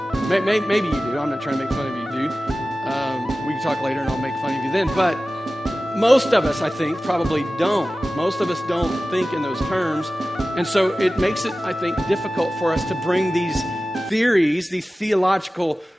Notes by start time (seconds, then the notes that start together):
Already playing: A2
0.10 E5, concert bass drum, snare
0.14 C#5
0.33 snare
0.48 E5
0.53 D5, snare
0.72 snare
0.92 E5, concert bass drum, snare
1.14 E5 F#5
1.40 D5
1.45 E5
1.51 snare
1.71 D5, concert bass drum, snare
2.06 F#5, snare
2.10 E5
2.30 snare
2.49 A5, concert bass drum, snare
2.70 snare
2.89 snare
3.09 snare
3.25 B5, concert bass drum, snare
3.30 A5
3.69 snare
4.04 G5, concert bass drum, snare
4.09 A5
4.28 snare
4.47 snare
4.67 snare
4.83 B5, concert bass drum, snare
4.88 C#5
4.94 B4
5.02 C#5
5.07 snare
5.26 D5, snare
5.46 snare
5.65 E5, concert bass drum, snare
6.25 snare
6.45 D5, concert bass drum, snare
6.68 E5
6.72 D5
6.85 snare
6.90 C#5 E5
6.98 D5
7.05 snare
7.15 D5 E5
7.24 C#5, concert bass drum, snare
7.45 snare
7.64 snare
7.83 B4, snare
7.89 A4
7.94 B4 D5
8.03 C#5, concert bass drum, snare
8.42 snare
8.76 E5
8.82 D5, concert bass drum, snare
9.02 snare
9.15 C#5
9.21 B4, snare
9.41 snare
9.54 D5
9.61 C#5, concert bass drum, snare
9.81 snare
9.93 E5
10.00 D5, snare
10.20 snare
10.35 F#5, concert bass drum, snare
10.40 E5
10.59 F#5 A5
10.66 E5
10.84 F#5
10.88 D5
10.93 E5
10.98 snare
11.07 F#5
11.12 E5
11.18 D5, concert bass drum, snare
11.48 F#5 A5
11.58 E5, snare
11.98 A5, concert bass drum, snare
12.17 snare
12.37 snare
12.56 snare
12.76 concert bass drum, snare
13.16 snare
13.55 concert bass drum, snare
13.75 snare
13.95 G5, snare